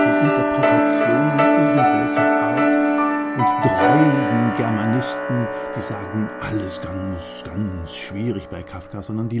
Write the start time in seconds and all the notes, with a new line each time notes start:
Already playing: E2 E3 D4 G4 E5 G5
0.24 D4 G4 E5
0.63 A1 A2 D4 A4 E5
1.00 D4 A4 E5
1.38 D4 A4 E5
1.77 D4 A4 F#5
2.16 D4 A4 E5
2.57 D4 A4 E5
2.98 A5 D6
3.39 F#5 B5
3.62 E5 A5
3.78 B1 D4 B4
3.83 F#5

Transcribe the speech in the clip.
von Interpretationen irgendwelcher Art und dreuenden Germanisten, die sagen, alles ganz, ganz schwierig bei Kafka, sondern die